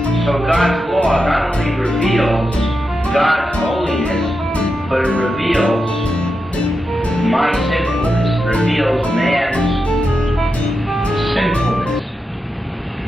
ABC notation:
X:1
M:4/4
L:1/8
Q:"Swing" 1/4=120
K:Bblyd
V:1 name="Cor anglais"
E G B A G B, D F | G B, D F G F _E D | (3E F E D B, A,4- | A,2 z B A B c d |
e c A F E F G A | ^G E z =G ^G =B d c |]
V:2 name="Steel-string acoustic guitar"
[D,F,B,DA] z [D,F,B,DA] z [D,F,B,DA] z [D,F,B,DA] [B,DA] | [_E,G,B,DG] z [E,G,B,DG] z [E,G,B,DG] z [E,G,B,DG] [B,DG] | [D,G,DEA] z [D,G,DEA] z [D,G,DEA] z [D,G,DEA] [DEA] | [D,F,CDA] z [D,F,CDA] z [D,F,CDA] z [D,F,CDA] [CDA] |
[D,F,B,DA] z [D,F,B,DA] z [D,F,B,DA] z [D,F,B,DA] [B,DA] | [E,=B,D^G] z [E,B,DG] z [E,B,DG] z [E,B,DG] [B,DG] |]
V:3 name="Upright bass" clef=bass
B,,,2 D,,2 F,,,2 A,,,2 | B,,,2 C,,2 D,,2 _E,,2 | E,,2 F,,2 G,,2 A,,2 | F,,2 E,,2 D,,2 C,,2 |
B,,,2 A,,,2 G,,,2 F,,,2 | E,,,2 A,,,2 ^G,,,2 =B,,,2 |]